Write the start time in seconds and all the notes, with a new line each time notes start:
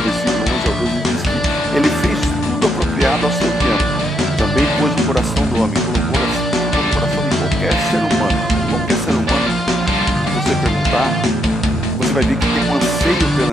Already playing: A#1
0.07 A#2 F3 D4 D5, open hi-hat
0.26 A#1 A#2 F3, snare, open hi-hat
0.46 A#1 G2 D3 G3 E4 E5, kick, open hi-hat
0.66 A#1 G2 D3, kick, open hi-hat
0.86 G2 D3, open hi-hat
1.05 F2 G2 D3, snare, open hi-hat
1.25 G1 G2 D3 D4 D5, kick, open hi-hat
1.44 A1 D2 A2 D3, kick, open hi-hat
1.64 A1 D2 A2, open hi-hat
1.84 D2 E2 A2, snare, open hi-hat
2.03 A1 D2 A2, kick, open hi-hat
2.22 E1 D2 A2, kick, open hi-hat
2.43 D2 A2, open hi-hat
2.61 A1 D2 A2, snare, open hi-hat
2.80 D2 E2 A2, kick, open hi-hat
3.00 A#1 A#2 F3 A#3, kick, open hi-hat
3.05 A#3 A#4
3.21 A#2 F3 D4 D5, open hi-hat
3.40 A#1 A#2 F3, snare, open hi-hat
3.60 A#1 G2 D3 G3 D4 D5, kick, open hi-hat
3.79 A#1 G2 D3, kick, open hi-hat
3.99 G2 D3 E4 E5, open hi-hat
4.18 F2 G2 D3, snare, open hi-hat
4.37 G1 G2 D3 D4 D5, kick, open hi-hat
4.57 A1 D2 A2 D3, kick, open hi-hat
4.77 A1 D2 A2, open hi-hat
4.96 D2 E2 A2, snare, open hi-hat
5.17 A1 D2 A2, kick, open hi-hat
5.36 E1 D2 A2, kick, open hi-hat
5.55 D2 A2, open hi-hat
5.75 A1 D2 A2, snare, open hi-hat
5.94 D2 E2 A2, kick, open hi-hat
6.14 A#1 A#2 F3 A#3 A#4, kick, open hi-hat
6.33 A#2 F3 D4 D5, open hi-hat
6.53 A#1 A#2 F3, snare, open hi-hat
6.72 A#1 G2 D3 G3 D4 D5, kick, open hi-hat
6.91 A#1 G2 D3, kick, open hi-hat
7.11 G2 D3, open hi-hat
7.31 F2 G2 D3 E4 E5, snare, open hi-hat
7.51 G1 G2 D3, kick, open hi-hat
7.70 A1 D2 A2 D3 F4 F5, kick, open hi-hat
7.90 A1 D2 A2, open hi-hat
8.10 D2 E2 A2, snare, open hi-hat
8.30 A1 D2 A2, kick, open hi-hat
8.50 E1 D2 A2, kick, open hi-hat
8.69 D2 A2, open hi-hat
8.88 A1 D2 A2, snare, open hi-hat
9.08 D2 E2 A2, snare
9.28 A#1 A#2 F3 A#3 D4 D5, kick, open hi-hat
9.46 A#2 F3 F4 F5, open hi-hat
9.67 A#1 A#2 F3, snare, open hi-hat
9.87 A#1 G2 D3 G3 F4 F5, kick, open hi-hat
10.07 A#1 G2 D3, kick, open hi-hat
10.26 G2 D3 G4 G5, open hi-hat
10.46 F2 G2 D3, snare, open hi-hat
10.66 G1 G2 D3 F4 F5, kick, open hi-hat
10.84 A1 D2 A2 D3, kick, open hi-hat
11.04 A1 D2 A2, open hi-hat
11.23 D2 E2 A2, snare, open hi-hat
11.43 A1 D2 A2, kick, open hi-hat
11.63 E1 D2 A2, kick, open hi-hat
11.83 D2 A2, open hi-hat
12.01 A1 D2 A2, snare, open hi-hat
12.22 A1 D2 A2, kick, open hi-hat
12.42 A#1 A#2 F3 A#3 A#4, kick, open hi-hat
12.62 A#2 F3 D4 D5, open hi-hat
12.71 D4 D5
12.81 A#1 A#2 F3, snare, open hi-hat
13.00 A#1 G2 D3 G3, kick, open hi-hat
13.11 C4 C5
13.20 A#1 G2 D3 D4 D5, kick, open hi-hat
13.40 G2 D3, open hi-hat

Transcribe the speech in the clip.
versículo 11 ao 12, ele diz que ele fez tudo apropriado ao seu tempo, também pôs no coração do homem, colocou, colocou no coração de qualquer ser humano, qualquer ser humano que você perguntar, você vai ver que tem um anseio pela